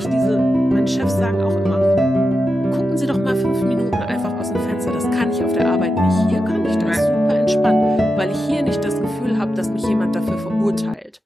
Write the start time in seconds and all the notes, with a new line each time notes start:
0.05 C3 E5
0.22 G3
0.39 C4
0.54 E4
0.71 G3 G4
0.86 C4
1.02 G2 B4
1.17 G3
1.33 G4
1.49 F4
1.65 G3 D5
1.81 G4
1.97 C3 E5
2.15 G3
2.31 G4
2.47 E4
2.64 G3
2.80 G4
3.13 G3
3.29 G4
3.44 E4
3.61 G3
3.77 G4
3.92 G#2 G#5
4.09 B3
4.24 G#3
4.40 E4
4.55 B3 B4
4.71 G#3
4.87 C#5
5.04 B3
5.21 G#3
5.40 E4
5.60 B3 E5
5.79 G#3
5.97 F#2 A5
6.15 A3
6.32 A4
6.49 E4
6.64 A3 C#5
6.81 A4
6.97 D3 D5
7.13 A3
7.30 A4
7.47 F#4
7.64 A3 F#5
7.82 A4
7.99 D3 E5
8.17 G#3
8.34 D4
8.51 E4
8.67 G#3 G#4
8.85 D4
9.03 C#3 A4
9.24 A3
9.43 C#4
9.63 E4
9.83 A3 B4
10.05 C#4
10.28 E3 C#5
10.50 A3
10.73 A4